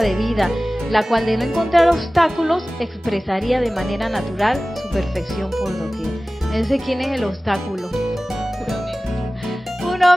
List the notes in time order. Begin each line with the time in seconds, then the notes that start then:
0.00 A1 C#3 A4 C#5
0.04 E3 G#3 A3 C#4 E4 G#4 A4
0.28 A3 C#4 G#4
0.36 G#4 B4
0.43 C#3 E3 G#3 A3 C#4 E4 G#4 A4
0.79 C#3 E3 G#3 A3 C#4 E4 F#4 G#4 A4
0.89 A4
0.99 F#4 A4
1.16 B1 B2 F#3 A3 D#4 F#4 B4
1.39 A3 D#4 F#4 A4 C#5
1.54 C#2 B2 F#3 A3 D#4 F#4 B4
1.78 G#4 B4
1.91 D#2 B2 F#3 A3 D#4 F#4 G#4 B4
2.15 E4 G#4
2.29 E2 E3 G#3 B3 E4 G#4
2.54 B3 E4 G#4
2.67 E3 G#3 B3 E4 G#4
3.04 E3 G#3 B3 E4 G#4
3.41 A1 C#3 E3 G#3 A3 C#4 E4 G#4 A4
3.65 E5
3.76 A1 C#3 E3 G#3 A3 E4 A4 D5
3.80 C#4 G#4
4.02 C5
4.15 G#1 C#3 E3 G#3 A3 C#4 E4 G#4 A4 C#5
4.39 D#5
4.53 F#1 C#3 E3 F#3 A3 C#4 E4 F#4 A4 E5
4.76 D5
4.91 B1 C#3 E3 F#3 A3 C#4 E4 F#4 A4 C#5
5.15 B4
5.29 C#2 C#3 E3 F#3 A3 C#4 E4 F#4 A4
5.52 B4
5.66 D2 D3 F3 A3 E4 A4 C#5
5.93 A4
6.03 C#2 D3 F3 A3 E4 F4 A4
6.27 G#4
6.41 D2 D3 F3 A3 E4 A4
6.63 G#4
6.79 E2 E3 B3 D4 F#4 G#4 B4
7.03 D4
7.17 E3 B3 D4 G#4 B4
7.55 E3 B3 D4 G#4 B4
7.78 A4
7.91 A1 C#3 E3 F#3 A3 C#4 E4 F#4 B4
8.17 D5
8.29 G#1 C#3 E3 F#3 A3 C#4 E4 F#4 F#5
8.53 D#5
8.67 A1 C#3 E3 F#3 A3 C#4 E4 F#4 E5
8.93 C#5
9.04 B1 B2 F#3 A3 D#4 F#4 B4
9.42 B2 F#3 A3 D#4 F#4 B4
9.66 F5
9.79 B2 F#3 A3 D#4 F#4 B4 F#5
10.03 D#5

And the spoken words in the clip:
de vida, la cual de no encontrar obstáculos expresaría de manera natural su perfección por doquier. Entonces, ¿quién es el obstáculo? Uno mismo. Uno